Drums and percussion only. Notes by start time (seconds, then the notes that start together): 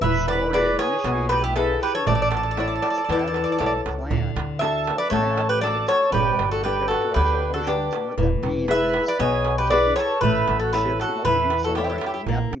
0.02 darbuka dum
0.28 darbuka tek
0.53 darbuka tek
0.67 darbuka tek
0.79 darbuka tek
0.93 darbuka tek
1.05 darbuka tek
1.29 darbuka tek
1.43 darbuka tek
1.56 darbuka tek
2.06 darbuka dum
2.32 darbuka tek
2.44 darbuka tek
2.57 darbuka tek
2.70 darbuka tek
2.83 darbuka tek
2.97 darbuka tek
3.10 darbuka tek
3.23 darbuka tek
3.34 darbuka tek
3.48 darbuka tek
3.61 darbuka tek
3.86 darbuka tek
3.99 darbuka tek
4.11 darbuka dum
4.37 darbuka tek
4.61 darbuka tek
4.87 darbuka tek
5.13 darbuka tek
5.38 darbuka tek
5.64 darbuka tek
5.88 darbuka tek
6.02 darbuka tek
6.14 darbuka dum
6.39 darbuka tek
6.65 darbuka tek
6.91 darbuka tek
7.17 darbuka tek
7.67 darbuka tek
7.93 darbuka tek
8.05 darbuka tek
8.18 darbuka dum
8.43 darbuka tek
8.68 darbuka tek
8.94 darbuka tek
9.19 darbuka tek
9.45 darbuka tek
9.71 darbuka tek
9.96 darbuka tek
10.22 darbuka dum
10.35 darbuka tek
10.48 darbuka tek
10.61 darbuka tek
10.74 darbuka tek
10.87 darbuka tek
11.00 darbuka tek
11.12 darbuka tek
11.25 darbuka tek, darbuka dum
11.50 darbuka tek
11.63 darbuka tek
11.75 darbuka tek
11.89 darbuka tek
12.01 darbuka tek
12.27 darbuka dum